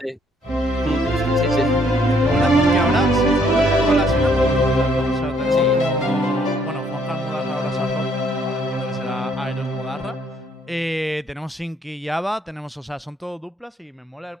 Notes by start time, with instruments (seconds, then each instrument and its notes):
0.45 double bass section C2, cello section C4, viola section G4 C5, violin section C5 E5
0.86 cello section E4, violin section E5
1.06 double bass section A1, cello section F4, viola section A4 C5, violin section F5
1.26 cello section C4, violin section C5
1.45 cello section D4, violin section D5
1.66 double bass section A1, cello section C4, viola section F4 C5, violin section C5
1.86 cello section B3, violin section B4
2.06 cello section C4, violin section C5
2.25 double bass section F1, cello section D4, viola section A4, violin section D5 F5
2.46 viola section D5
2.66 viola section C5
2.86 double bass section G1, cello section B3, viola section G4 B4, violin section B4 D5
3.25 cello section D4, violin section D5
3.46 double bass section G1, cello section E4, viola section B4, violin section D5 E5
3.87 cello section D4, violin section D5
4.08 double bass section C2, cello section C4, viola section G4 C5, violin section C5 E5
5.36 cello section C3, viola section G#3 C4, violin section G#3 C5
5.47 violin section C4
5.58 violin section F4
5.69 violin section C4
5.80 violin section G#3 E5
5.92 violin section C4
6.01 viola section G3 D4, violin section B3 B4 F5
6.13 violin section D4
6.23 violin section F4 C5
6.35 violin section G4
6.46 violin section F4 D5
6.57 violin section D4
6.67 cello section C3, viola section G3 C4, violin section G4 C5 E5